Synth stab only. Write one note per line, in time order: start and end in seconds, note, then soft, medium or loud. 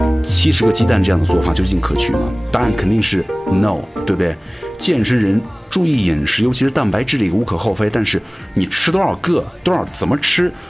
0.62 0.69 F4 medium
0.62 0.69 A4 loud
0.80 0.92 A3 medium
0.80 0.92 C4 medium
0.80 0.93 F4 medium
0.80 0.93 A4 medium
1.29 1.43 A3 medium
1.29 1.43 C4 medium
1.29 1.43 F4 medium
1.29 1.43 A4 loud
1.95 2.03 F4 medium
1.95 2.03 A#4 loud
2.13 2.26 A#3 medium
2.13 2.26 D4 medium
2.13 2.26 F4 medium
2.13 2.26 C5 medium
2.62 2.76 A#3 medium
2.62 2.77 D4 medium
2.62 2.77 F4 medium
2.62 2.77 A#4 loud
3.29 3.36 G4 medium
3.29 3.36 A#4 loud
3.46 3.59 A#3 medium
3.46 3.59 D4 medium
3.46 3.59 G4 medium
3.46 3.59 A#4 medium
3.95 4.10 A#3 medium
3.95 4.10 D4 medium
3.95 4.10 G4 medium
3.95 4.10 A4 loud
4.62 4.69 G4 medium
4.62 4.70 A#4 loud
4.80 4.93 A#3 medium
4.80 4.93 D#4 medium
4.80 4.93 G4 medium
4.80 4.93 A4 medium
5.29 5.43 A#3 medium
5.29 5.43 D#4 medium
5.29 5.43 G4 medium
5.29 5.43 A#4 loud
5.95 6.03 F4 medium
5.95 6.03 A4 loud
6.13 6.26 A3 medium
6.13 6.26 C4 medium
6.13 6.26 F4 medium
6.13 6.26 A4 medium
6.62 6.76 A3 medium
6.62 6.76 C4 medium
6.62 6.76 F4 medium
6.62 6.77 C5 loud
7.29 7.36 F4 medium
7.29 7.36 A#4 loud
7.47 7.59 A#3 medium
7.47 7.59 D4 medium
7.47 7.59 F4 medium
7.47 7.59 C5 medium
7.96 8.10 A#3 medium
7.96 8.10 D4 medium
7.96 8.10 F4 medium
7.96 8.10 A#4 loud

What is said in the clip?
七十个鸡蛋这样的做法究竟可取吗？答案肯定是 no，对不对？健身人注意饮食，尤其是蛋白质这个无可厚非。但是你吃多少个，多少怎么吃，